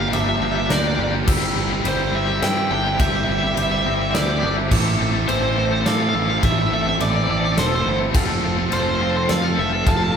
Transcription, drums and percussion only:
0.13 ride medium
0.70 snare medium
0.70 ride medium
1.28 kick loud
1.28 crash loud
1.85 ride medium
2.42 snare medium
2.42 ride medium
3.00 kick loud
3.00 ride medium
3.57 ride medium
4.15 snare medium
4.15 ride medium
4.71 kick loud
4.71 crash loud
5.29 ride medium
5.86 snare medium
5.86 ride medium
6.43 kick loud
6.43 ride medium
7.00 ride medium
7.58 snare medium
7.58 ride medium
8.14 kick loud
8.14 crash loud
8.72 ride medium
9.29 snare medium
9.29 ride medium
9.87 kick loud
9.87 ride medium

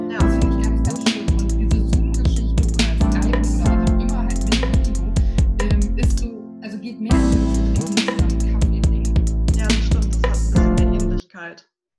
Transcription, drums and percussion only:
0.20 kick loud
0.20 closed hi-hat medium
0.42 kick medium
0.42 closed hi-hat medium
0.64 closed hi-hat medium
0.85 closed hi-hat medium
0.90 closed hi-hat medium
0.96 closed hi-hat medium
1.01 closed hi-hat medium
1.06 snare loud
1.06 closed hi-hat medium
1.28 kick loud
1.28 closed hi-hat medium
1.39 closed hi-hat medium
1.50 closed hi-hat medium
1.71 kick medium
1.71 closed hi-hat medium
1.93 kick loud
1.93 closed hi-hat medium
2.14 closed hi-hat medium
2.25 kick loud
2.36 closed hi-hat medium
2.58 kick loud
2.58 closed hi-hat medium
2.63 closed hi-hat medium
2.69 closed hi-hat medium
2.74 closed hi-hat medium
2.79 snare loud
2.79 closed hi-hat medium
3.01 kick loud
3.01 closed hi-hat medium
3.12 closed hi-hat medium
3.22 closed hi-hat medium
3.33 cross-stick medium
3.44 open hi-hat medium
3.66 kick loud
3.66 closed hi-hat medium
3.87 kick loud
3.87 closed hi-hat medium
4.09 closed hi-hat medium
4.30 closed hi-hat medium
4.36 closed hi-hat medium
4.41 closed hi-hat medium
4.47 closed hi-hat medium
4.52 snare loud
4.52 closed hi-hat medium
4.63 cross-stick medium
4.74 kick loud
4.74 closed hi-hat medium
4.84 closed hi-hat medium
4.95 closed hi-hat medium
5.16 kick loud
5.16 closed hi-hat medium
5.38 kick loud
5.38 closed hi-hat medium
5.60 cross-stick medium
5.60 closed hi-hat medium
5.71 kick loud
5.82 closed hi-hat medium
6.03 kick loud
6.03 closed hi-hat medium
6.10 closed hi-hat medium
6.17 closed hi-hat medium
7.11 kick loud
7.11 closed hi-hat medium
7.11 crash loud
7.32 kick medium
7.32 closed hi-hat medium
7.54 closed hi-hat medium
7.76 closed hi-hat medium
7.81 closed hi-hat medium
7.87 closed hi-hat medium
7.92 closed hi-hat medium
7.97 snare loud
7.97 closed hi-hat medium
8.08 cross-stick loud
8.19 kick loud
8.19 closed hi-hat medium
8.30 closed hi-hat medium
8.40 closed hi-hat medium
8.62 kick loud
8.62 closed hi-hat medium
8.84 kick loud
8.84 closed hi-hat medium
9.05 closed hi-hat medium
9.16 kick loud
9.27 closed hi-hat medium
9.48 kick loud
9.48 closed hi-hat medium
9.54 closed hi-hat medium
9.59 closed hi-hat medium
9.65 closed hi-hat medium
9.70 snare loud
9.70 closed hi-hat medium
9.92 kick loud
9.92 closed hi-hat medium
10.02 closed hi-hat medium
10.13 closed hi-hat medium
10.24 cross-stick loud
10.34 open hi-hat medium
10.56 kick loud
10.56 closed hi-hat medium
10.78 kick loud
10.78 closed hi-hat medium
11.00 closed hi-hat medium

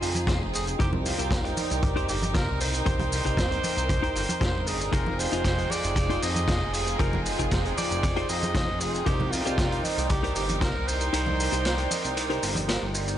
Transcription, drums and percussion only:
0.02 open hi-hat loud
0.02 shaker medium
0.15 closed hi-hat medium
0.15 high conga medium
0.15 shaker medium
0.27 kick loud
0.27 snare loud
0.27 closed hi-hat medium
0.27 shaker medium
0.53 open hi-hat loud
0.53 shaker medium
0.67 closed hi-hat medium
0.67 shaker medium
0.80 kick loud
0.80 closed hi-hat medium
0.80 shaker soft
0.93 high conga medium
0.93 low conga medium
1.06 open hi-hat loud
1.06 shaker medium
1.19 closed hi-hat medium
1.19 shaker medium
1.31 kick loud
1.31 snare loud
1.31 closed hi-hat medium
1.31 shaker soft
1.45 closed hi-hat medium
1.57 open hi-hat loud
1.57 high conga medium
1.57 shaker medium
1.70 closed hi-hat medium
1.70 shaker medium
1.83 kick loud
1.83 closed hi-hat medium
1.83 shaker medium
1.96 closed hi-hat medium
2.09 open hi-hat loud
2.09 shaker medium
2.22 closed hi-hat medium
2.22 high conga loud
2.22 shaker medium
2.35 kick loud
2.35 snare loud
2.35 closed hi-hat medium
2.35 shaker medium
2.60 open hi-hat loud
2.60 shaker medium
2.74 closed hi-hat soft
2.74 shaker medium
2.86 kick loud
2.86 closed hi-hat medium
2.86 shaker medium
2.99 closed hi-hat medium
2.99 high conga loud
2.99 low conga medium
3.12 open hi-hat loud
3.12 shaker loud
3.25 kick medium
3.25 closed hi-hat medium
3.25 shaker medium
3.37 kick loud
3.37 snare loud
3.37 closed hi-hat medium
3.37 shaker medium
3.52 closed hi-hat medium
3.64 open hi-hat loud
3.64 high conga medium
3.64 shaker medium
3.77 closed hi-hat medium
3.77 shaker medium
3.89 kick loud
3.89 closed hi-hat medium
3.89 shaker soft
4.03 closed hi-hat medium
4.15 open hi-hat loud
4.15 shaker medium
4.29 closed hi-hat medium
4.29 high conga loud
4.29 shaker medium
4.41 kick loud
4.41 snare loud
4.41 closed hi-hat medium
4.41 shaker soft
4.67 open hi-hat loud
4.67 shaker medium
4.81 closed hi-hat medium
4.81 shaker medium
4.92 kick loud
4.92 closed hi-hat medium
4.92 ride medium
4.92 shaker soft
5.06 high conga medium
5.06 low conga medium
5.19 open hi-hat loud
5.19 shaker medium
5.33 closed hi-hat medium
5.33 shaker medium
5.44 kick loud
5.44 snare loud
5.44 closed hi-hat medium
5.44 ride medium
5.44 shaker soft
5.58 closed hi-hat medium
5.70 open hi-hat loud
5.70 high conga medium
5.70 shaker medium
5.84 closed hi-hat medium
5.84 shaker medium
5.96 kick loud
5.96 closed hi-hat medium
5.96 ride medium
5.96 shaker medium
6.10 closed hi-hat medium
6.22 open hi-hat loud
6.22 shaker medium
6.36 closed hi-hat medium
6.36 high conga medium
6.36 shaker medium
6.48 kick loud
6.48 snare loud
6.48 closed hi-hat medium
6.48 ride medium
6.48 shaker soft
6.73 open hi-hat loud
6.73 shaker medium
6.87 closed hi-hat medium
6.87 shaker medium
6.99 kick loud
6.99 closed hi-hat medium
6.99 ride medium
6.99 shaker soft
7.13 high conga loud
7.13 low conga medium
7.26 open hi-hat loud
7.26 shaker loud
7.39 kick medium
7.39 closed hi-hat medium
7.39 shaker medium
7.51 kick loud
7.51 snare loud
7.51 closed hi-hat medium
7.51 ride medium
7.51 shaker medium
7.65 closed hi-hat medium
7.78 open hi-hat loud
7.78 high conga medium
7.78 shaker medium
7.91 closed hi-hat medium
7.91 shaker medium
8.03 kick loud
8.03 closed hi-hat medium
8.03 ride medium
8.03 shaker soft
8.16 closed hi-hat medium
8.29 open hi-hat loud
8.29 shaker medium
8.42 closed hi-hat medium
8.42 high conga loud
8.42 shaker medium
8.55 kick loud
8.55 snare loud
8.55 closed hi-hat loud
8.55 ride medium
8.55 shaker medium
8.81 open hi-hat loud
8.81 shaker medium
8.94 closed hi-hat medium
8.94 shaker medium
9.06 kick loud
9.06 closed hi-hat medium
9.06 ride medium
9.06 shaker soft
9.20 high conga medium
9.20 low conga loud
9.33 open hi-hat loud
9.33 shaker loud
9.46 closed hi-hat medium
9.46 shaker medium
9.58 kick loud
9.58 snare loud
9.58 closed hi-hat medium
9.58 ride medium
9.58 shaker medium
9.72 closed hi-hat medium
9.84 open hi-hat loud
9.84 high conga medium
9.84 shaker medium
9.98 closed hi-hat medium
9.98 shaker medium
10.10 kick loud
10.10 closed hi-hat medium
10.10 ride medium
10.10 shaker medium
10.24 closed hi-hat medium
10.36 open hi-hat loud
10.36 shaker medium
10.49 closed hi-hat medium
10.49 high conga loud
10.49 shaker medium
10.61 kick loud
10.61 snare loud
10.61 closed hi-hat medium
10.61 ride medium
10.61 shaker medium
10.88 open hi-hat medium
10.88 shaker medium
11.01 closed hi-hat medium
11.01 shaker medium
11.13 closed hi-hat loud
11.13 ride medium
11.13 shaker soft
11.26 high conga medium
11.26 low conga medium
11.40 open hi-hat loud
11.40 shaker medium
11.53 closed hi-hat medium
11.53 shaker medium
11.65 snare loud
11.65 closed hi-hat medium
11.65 ride medium
11.65 shaker soft
11.78 closed hi-hat medium
11.91 open hi-hat loud
11.91 high conga medium
11.91 shaker loud
12.04 closed hi-hat medium
12.04 shaker medium
12.17 closed hi-hat loud
12.17 ride medium
12.17 shaker soft
12.30 closed hi-hat soft
12.43 open hi-hat loud
12.43 shaker medium
12.55 closed hi-hat medium
12.55 high conga loud
12.55 shaker medium
12.69 snare loud
12.69 closed hi-hat medium
12.69 ride medium
12.69 shaker soft
12.95 open hi-hat medium
12.95 shaker loud
13.08 closed hi-hat medium
13.08 shaker medium

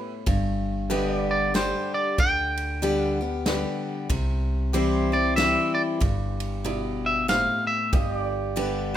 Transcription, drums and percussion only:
0.27 kick loud
0.27 ride medium
0.91 ride soft
1.55 snare medium
1.55 ride medium
2.18 kick loud
2.18 ride medium
2.57 ride medium
2.83 ride medium
3.46 snare medium
3.46 ride medium
4.10 kick loud
4.10 ride medium
4.74 ride medium
5.38 snare medium
5.38 ride medium
6.01 kick medium
6.01 ride medium
6.40 ride medium
6.65 ride medium
7.29 snare medium
7.29 ride medium
7.93 kick loud
7.93 ride medium
8.57 ride medium

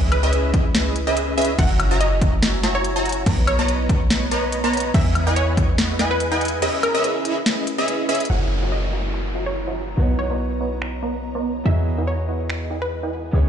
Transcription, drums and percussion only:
0.12 closed hi-hat medium
0.12 high woodblock medium
0.33 closed hi-hat medium
0.54 kick loud
0.54 closed hi-hat medium
0.75 snare loud
0.75 closed hi-hat medium
0.96 closed hi-hat medium
1.17 closed hi-hat medium
1.38 closed hi-hat soft
1.42 closed hi-hat medium
1.45 closed hi-hat medium
1.59 kick loud
1.59 closed hi-hat medium
1.59 crash soft
1.80 closed hi-hat medium
1.80 high woodblock medium
2.01 closed hi-hat medium
2.22 kick loud
2.22 closed hi-hat medium
2.43 snare loud
2.43 closed hi-hat medium
2.63 snare medium
2.63 closed hi-hat medium
2.85 closed hi-hat medium
3.05 closed hi-hat soft
3.09 closed hi-hat medium
3.12 closed hi-hat medium
3.26 kick loud
3.26 closed hi-hat medium
3.26 crash soft
3.47 closed hi-hat medium
3.47 high woodblock medium
3.68 closed hi-hat medium
3.89 kick loud
3.89 closed hi-hat medium
4.10 snare loud
4.10 closed hi-hat medium
4.31 closed hi-hat medium
4.52 closed hi-hat medium
4.73 closed hi-hat soft
4.77 closed hi-hat medium
4.80 closed hi-hat medium
4.94 kick loud
4.94 closed hi-hat medium
4.94 crash soft
5.15 closed hi-hat medium
5.15 high woodblock medium
5.36 closed hi-hat medium
5.57 kick loud
5.57 closed hi-hat medium
5.78 snare loud
5.78 closed hi-hat medium
5.99 snare medium
5.99 closed hi-hat medium
6.20 closed hi-hat medium
6.41 closed hi-hat medium
6.45 closed hi-hat medium
6.48 closed hi-hat medium
6.62 closed hi-hat medium
6.62 crash soft
6.83 closed hi-hat medium
6.83 high woodblock medium
7.04 closed hi-hat medium
7.25 closed hi-hat medium
7.46 snare loud
7.46 closed hi-hat medium
7.67 closed hi-hat medium
7.88 closed hi-hat medium
8.09 closed hi-hat medium
8.15 closed hi-hat medium
8.20 closed hi-hat medium
8.25 closed hi-hat medium
9.14 finger snap medium
10.82 finger snap medium
12.50 finger snap medium

